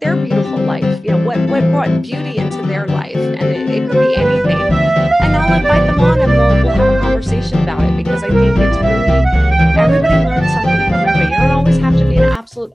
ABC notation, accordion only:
X:1
M:4/4
L:1/16
Q:"Swing" 1/4=232
K:Dmix
V:1 name="Accordion"
z16 | z16 | z16 | z8 z3 B c4 |
[K:Gmix] B4 d4 e6 f2- | f2 g4 d6 B2 c2 | d6 e2 c6 z2 | z12 B4 |
_B4 d4 e6 ^f2- | ^f2 g4 _e2 ^c2 =e3- e/2 =f/2 ^f2 | a4 g4 f2 g4 _a2- | _a2 z8 z2 ^B4 |]